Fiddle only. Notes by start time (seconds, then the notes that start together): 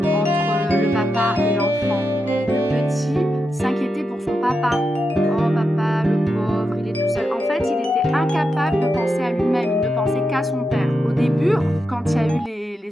0.03 D#4
0.25 F4
0.69 C#4
1.15 F4
1.37 D#4
1.60 D4
2.26 C4
2.49 D4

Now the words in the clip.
entre le papa et l'enfant. Le petit s'inquiétait pour son papa. Oh papa, le pauvre, il est tout seul. En fait, il était incapable de penser à lui-même, il ne pensait qu'à son père. Au début, quand il y a eu les